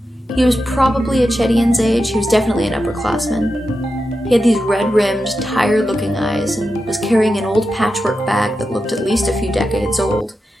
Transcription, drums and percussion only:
0.29 kendang high soft
0.86 kendang high soft
0.86 kendang low soft
1.14 kendang high soft
1.14 kendang low soft
1.29 kendang slap soft
1.43 kendang low soft
1.57 kendang slap soft
1.85 kendang slap soft
2.14 kendang slap soft
2.27 kendang high soft
2.56 kendang high soft
2.70 kendang slap soft
3.12 kendang high soft
3.12 kendang low soft
3.41 kendang low soft
3.55 kendang slap soft
3.68 kendang low soft
3.83 kendang slap soft
4.11 kendang slap soft
4.25 kendang low soft
4.40 kendang slap soft
4.54 kendang high soft
4.68 kendang slap soft
4.82 kendang high soft
4.96 kendang slap soft
5.38 kendang high soft
5.38 kendang low soft
5.66 kendang low soft
5.94 kendang low soft
6.07 kendang slap soft
6.35 kendang slap soft
6.62 kendang slap soft
6.75 kendang high soft
6.89 kendang slap soft
7.02 kendang high soft
7.16 kendang slap soft
7.42 kendang slap soft
7.55 kendang high soft
7.55 kendang low soft
7.68 kendang slap soft
7.81 kendang low soft
7.94 kendang slap soft
8.07 kendang low soft
8.20 kendang slap soft
8.46 kendang slap soft
8.59 kendang low soft
8.72 kendang low soft
8.84 kendang high soft
8.98 kendang high soft
9.48 kendang slap soft
9.60 kendang high soft
9.60 kendang low soft
9.73 kendang slap soft
9.99 kendang slap soft
10.11 kendang high soft
10.11 kendang low soft

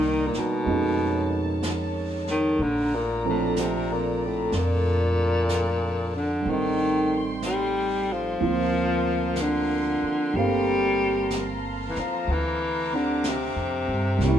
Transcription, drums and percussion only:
0.33 snare soft
0.66 brush sweep soft
1.63 brush sweep soft
1.63 snare soft
1.63 hi-hat pedal soft
2.27 snare soft
2.60 brush sweep soft
3.56 brush sweep soft
3.56 snare soft
3.56 hi-hat pedal soft
4.52 brush sweep soft
4.52 snare soft
5.49 brush sweep soft
5.49 snare soft
5.49 hi-hat pedal soft
6.46 brush sweep soft
7.42 brush sweep soft
7.42 snare soft
7.42 hi-hat pedal soft
8.40 brush sweep soft
9.36 brush sweep soft
9.36 snare soft
9.36 hi-hat pedal soft
10.32 brush sweep soft
11.30 brush sweep soft
11.30 snare soft
11.30 hi-hat pedal soft
11.96 snare soft
12.27 brush sweep soft
13.24 brush sweep soft
13.24 snare soft
13.24 hi-hat pedal soft
14.20 brush sweep soft
14.20 snare soft

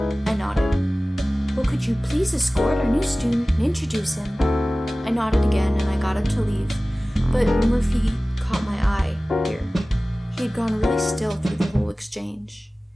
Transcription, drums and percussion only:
0.10 ride soft
0.26 snare soft
0.26 hi-hat pedal medium
0.26 ride medium
0.56 kick soft
0.56 ride soft
0.72 kick soft
0.72 ride medium
1.18 hi-hat pedal medium
1.18 ride medium
1.48 ride soft
1.64 kick soft
1.64 ride soft
2.10 hi-hat pedal medium
2.10 ride medium
2.40 ride soft
2.56 kick soft
2.56 ride medium
3.02 hi-hat pedal medium
3.02 ride medium
3.32 ride soft
3.48 kick soft
3.48 ride medium
3.94 hi-hat pedal medium
3.94 ride medium
4.25 ride soft
4.41 kick soft
4.41 ride medium
4.87 hi-hat pedal medium
4.87 ride medium
5.33 kick soft
5.33 ride soft
5.79 hi-hat pedal medium
5.79 ride medium
6.24 kick soft
6.24 ride medium
6.70 hi-hat pedal medium
6.70 ride medium
7.16 kick soft
7.16 ride medium
7.46 snare soft
7.62 hi-hat pedal medium
7.62 ride medium
7.92 ride soft
8.07 kick soft
8.07 ride medium
8.37 ride soft
8.53 snare soft
8.53 hi-hat pedal medium
8.53 ride medium
8.83 kick medium
8.83 ride soft
8.99 kick soft
8.99 ride medium
9.45 hi-hat pedal medium
9.45 ride medium
9.75 snare soft
9.91 kick soft
9.91 ride medium
10.37 hi-hat pedal medium
10.37 ride medium
10.68 ride soft
10.83 kick soft
10.83 ride medium
11.30 hi-hat pedal soft
11.45 snare soft
11.60 snare medium
11.75 mid tom medium

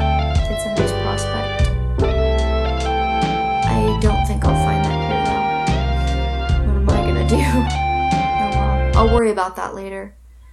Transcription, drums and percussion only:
0.35 kick loud
0.35 closed hi-hat medium
0.77 snare loud
0.77 closed hi-hat medium
1.18 closed hi-hat medium
1.59 kick medium
1.59 closed hi-hat medium
1.99 kick loud
1.99 closed hi-hat medium
2.38 closed hi-hat medium
2.80 closed hi-hat medium
3.21 snare loud
3.21 closed hi-hat medium
3.62 closed hi-hat medium
4.04 kick medium
4.04 closed hi-hat medium
4.44 kick loud
4.44 closed hi-hat medium
4.84 closed hi-hat medium
5.25 closed hi-hat medium
5.67 snare loud
5.67 closed hi-hat medium
6.07 closed hi-hat medium
6.49 kick medium
6.49 closed hi-hat medium
6.89 kick loud
6.89 closed hi-hat medium
7.29 closed hi-hat medium
7.70 closed hi-hat medium
8.11 snare loud
8.11 closed hi-hat medium
8.52 closed hi-hat medium
8.93 kick loud
8.93 closed hi-hat medium

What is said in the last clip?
it's a nice prospect. I don't think I'll find that here, though. What am I gonna do? Oh well, I'll worry about that later.